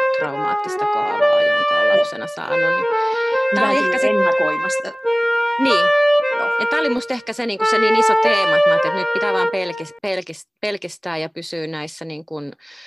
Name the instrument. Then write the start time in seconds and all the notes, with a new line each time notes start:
accordion
Already playing: C5
0.21 A#4
0.32 G#4
0.65 F#4
0.78 G#4
1.09 A#4
1.21 D5
2.50 C5
2.81 A#4
2.90 A4
3.13 A#4
3.32 C5
5.05 A#4
5.70 D5
6.23 C5
6.32 A#4
7.60 A4
8.25 D5
8.77 C5
8.86 A#4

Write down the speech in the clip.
traumaattista kaavaa, jonka on lapsena saanut. Niin tämä oli ehkä se... ennakoimasta. Niin, Joo. Ja tämä oli minusta ehkä se niin, se niin iso teema, että, mä että nyt pitää vaan pelkis, pelkis, pelkistää ja pysyä näissä niin kuin,